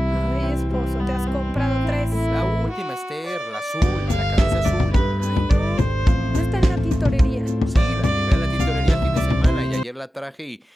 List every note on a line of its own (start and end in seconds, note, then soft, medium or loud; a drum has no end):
0.00 1.52 C2 medium
0.00 0.14 C3 soft
0.00 0.12 E3 soft
0.00 0.70 G3 soft
0.00 1.27 C4 soft
0.00 0.42 E4 soft
0.00 0.44 E4 medium
0.14 1.52 E3 soft
0.43 0.70 C4 medium
0.43 1.83 E4 soft
0.71 1.56 G3 soft
0.71 1.01 C4 medium
0.99 1.52 G2 soft
0.99 1.28 B3 medium
1.27 1.55 C4 medium
1.27 1.53 C4 soft
1.56 2.67 A1 medium
1.56 2.69 A2 soft
1.56 2.08 C4 medium
1.56 2.66 C4 soft
1.84 2.69 E4 soft
2.13 2.66 A3 soft
2.13 2.65 E4 medium
2.40 2.65 E3 soft
2.70 3.22 F#4 medium
3.26 3.52 D5 medium
3.52 4.05 D5 medium
3.81 4.96 G1 medium
3.81 6.03 G1 medium
3.81 6.03 G2 medium
3.81 4.10 G3 medium
3.81 4.24 A3 medium
3.81 4.10 B3 medium
3.81 4.25 D4 medium
3.81 4.10 D4 medium
3.81 4.25 G4 medium
3.81 4.10 G4 medium
3.81 4.09 A4 medium
3.81 4.25 B4 medium
3.81 kick medium
3.81 floor tom medium
3.81 crash medium
3.81 shaker medium
4.09 4.37 D4 soft
4.09 4.38 G4 soft
4.09 4.38 A4 soft
4.09 4.39 F5 medium
4.09 floor tom medium
4.09 shaker medium
4.37 4.94 G3 medium
4.37 4.81 A3 medium
4.37 4.93 B3 medium
4.37 4.93 D4 medium
4.37 4.81 D4 medium
4.37 4.81 G4 medium
4.37 4.94 G4 medium
4.37 4.95 A4 medium
4.37 4.82 B4 medium
4.37 4.66 E5 loud
4.37 kick loud
4.37 snare medium
4.37 shaker medium
4.52 floor tom medium
4.65 4.92 D5 medium
4.65 floor tom medium
4.65 shaker medium
4.80 floor tom medium
4.80 mid tom medium
4.93 5.44 G2 medium
4.93 5.37 A3 medium
4.93 5.22 B3 medium
4.93 5.37 D4 medium
4.93 5.23 D4 medium
4.93 5.37 G4 medium
4.93 5.22 G4 medium
4.93 5.21 A4 medium
4.93 5.20 B4 medium
4.93 5.37 B4 medium
4.93 kick medium
4.93 floor tom medium
4.93 shaker medium
5.21 5.50 D4 soft
5.21 5.51 G4 soft
5.21 5.51 A4 soft
5.21 5.51 B4 medium
5.21 shaker medium
5.36 floor tom medium
5.50 5.75 G1 loud
5.50 5.79 G3 medium
5.50 5.94 A3 medium
5.50 5.79 B3 medium
5.50 5.94 D4 medium
5.50 5.79 D4 medium
5.50 5.94 G4 medium
5.50 5.79 G4 medium
5.50 5.78 A4 medium
5.50 5.94 B4 medium
5.50 5.79 D5 medium
5.50 kick loud
5.50 shaker medium
5.78 6.03 G#1 medium
5.78 6.07 D4 soft
5.78 6.07 G4 soft
5.78 6.07 A4 medium
5.78 6.63 C5 medium
5.78 floor tom medium
5.78 mid tom medium
5.78 shaker medium
6.06 7.21 A1 medium
6.06 8.28 A1 medium
6.06 6.35 A2 medium
6.06 8.28 A2 medium
6.06 6.35 F3 medium
6.06 6.50 A3 medium
6.06 6.35 A3 medium
6.06 6.50 C4 medium
6.06 6.35 C4 medium
6.06 6.50 F4 medium
6.06 6.34 F4 medium
6.06 6.33 A4 medium
6.06 6.50 C5 medium
6.06 kick loud
6.06 floor tom medium
6.06 shaker medium
6.35 6.62 A3 soft
6.35 6.63 C4 soft
6.35 6.63 F4 soft
6.35 6.63 A4 soft
6.35 floor tom medium
6.35 shaker medium
6.62 7.19 A2 medium
6.62 7.19 F3 medium
6.62 7.06 A3 medium
6.62 7.18 A3 medium
6.62 7.06 C4 medium
6.62 7.19 C4 medium
6.62 7.06 F4 medium
6.62 7.19 F4 medium
6.62 7.20 A4 medium
6.62 7.06 C5 medium
6.62 kick loud
6.62 snare medium
6.62 shaker medium
6.77 floor tom medium
6.91 floor tom medium
6.91 shaker medium
7.05 floor tom medium
7.05 mid tom medium
7.18 7.69 A2 medium
7.18 7.62 A3 medium
7.18 7.48 A3 medium
7.18 7.62 C4 medium
7.18 7.47 C4 medium
7.18 7.62 F4 medium
7.18 7.46 F4 medium
7.18 7.45 A4 medium
7.18 7.62 C5 medium
7.18 kick loud
7.18 floor tom medium
7.18 shaker medium
7.47 7.74 A3 soft
7.47 7.74 C4 soft
7.47 7.74 F4 medium
7.47 7.74 A4 soft
7.47 shaker medium
7.61 floor tom medium
7.75 8.00 A1 medium
7.75 8.03 A2 medium
7.75 8.04 F3 medium
7.75 8.18 A3 medium
7.75 8.03 A3 medium
7.75 8.18 C4 medium
7.75 8.02 C4 medium
7.75 8.02 F4 medium
7.75 8.19 F4 medium
7.75 8.01 A4 medium
7.75 8.19 C5 medium
7.75 8.02 D5 medium
7.75 kick loud
7.75 shaker medium
8.02 8.28 G2 medium
8.02 8.31 A3 soft
8.02 8.31 C4 soft
8.02 8.32 F4 soft
8.02 8.31 A4 soft
8.02 8.62 D5 loud
8.02 floor tom medium
8.02 mid tom medium
8.02 shaker medium
8.31 9.46 C2 medium
8.31 9.83 C2 medium
8.31 8.60 C3 medium
8.31 9.83 C3 medium
8.31 8.60 E3 medium
8.31 8.75 G3 medium
8.31 8.60 G3 medium
8.31 8.75 C4 medium
8.31 8.59 C4 medium
8.31 8.75 E4 medium
8.31 8.59 E4 medium
8.31 8.75 C5 medium
8.31 8.58 C5 medium
8.31 kick loud
8.31 floor tom medium
8.31 shaker medium
8.59 8.87 G3 soft
8.59 8.88 C4 soft
8.59 8.88 E4 soft
8.59 8.88 C5 soft
8.59 8.91 F5 medium
8.59 floor tom medium
8.59 shaker medium
8.87 9.45 C3 medium
8.87 9.83 E3 medium
8.87 9.31 G3 medium
8.87 9.43 G3 medium
8.87 9.31 C4 medium
8.87 9.45 C4 medium
8.87 9.31 E4 medium
8.87 9.45 E4 medium
8.87 9.31 C5 medium
8.87 9.45 C5 medium
8.87 9.19 E5 medium
8.87 kick loud
8.87 snare medium
8.87 shaker medium
9.02 floor tom medium
9.16 9.44 D5 medium
9.16 floor tom medium
9.16 shaker medium
9.30 floor tom medium
9.30 mid tom medium
9.44 9.83 C3 medium
9.44 9.73 G3 medium
9.44 9.83 G3 medium
9.44 9.83 C4 medium
9.44 9.72 C4 medium
9.44 9.83 E4 medium
9.44 9.71 E4 medium
9.44 9.71 C5 medium
9.44 9.83 C5 medium
9.44 9.71 C5 medium
9.44 kick loud
9.44 floor tom medium
9.44 shaker medium
9.72 9.83 G3 soft
9.72 9.83 C4 soft
9.72 9.83 E4 soft
9.72 9.83 C5 medium
9.72 shaker medium